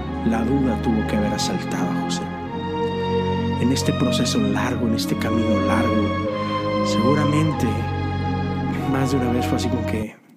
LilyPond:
<<
  \new Staff \with { instrumentName = "Violin section" } { \time 6/8 \key ees \dorian \tempo 4. = 48 aes''2. | bes''4. ees'''4 r8 | \key gis \phrygian cis'''4. bis''4. | gis''4. fis''4 dis''8 | }
  \new Staff \with { instrumentName = "Violin section" } { \time 6/8 \key ees \dorian aes'2. | bes'4. ees''4 r8 | \key gis \phrygian cis''4. bis'4. | gis'4. fis'4 dis'8 | }
  \new Staff \with { instrumentName = "Viola section" } { \time 6/8 \key ees \dorian << { c'2. | bes4. bes8 c'8 des'8 | \key gis \phrygian dis'4. dis'4. | bis4. dis'4. | } \\ { ges8 aes8 ges8 f4. | ees8 ges8 bes2 | a8 b8 a8 gis8 fis8 e8 | dis2. | } >> }
  \new Staff \with { instrumentName = "Cello section" } { \clef bass \time 6/8 \key ees \dorian ees,4. f,4. | ges,2. | \key gis \phrygian fis,4. gis,4. | fis,2. | }
  \new Staff \with { instrumentName = "Double bass section" } { \clef bass \time 6/8 \key ees \dorian ees,4. f,,4. | ges,,2. | \key gis \phrygian fis,,4. gis,,4. | fis,,2. | }
>>